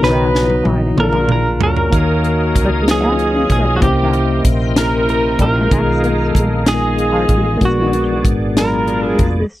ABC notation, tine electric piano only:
X:1
M:6/8
L:1/8
Q:3/8=63
K:Ebm
V:1 name="Tine electric piano"
[=B,^D^F^c^a]2 z [_B,=D=F_A_d=d]2 z | [B,EGdf]2 z [G,B,EFcd]2 z | [B,D=E=G=c]2 z [B,DEGB]2 z | [A,CEFA]2 z [A,CEFAB]2 z |
[A,C=DGB]2 z [G,A,CDBc']2 z |]
V:2 name="Tine electric piano" clef=bass
^C,3 B,,3 | E,3 z3 | =C,3 z3 | E,3 z3 |
B,,3 z3 |]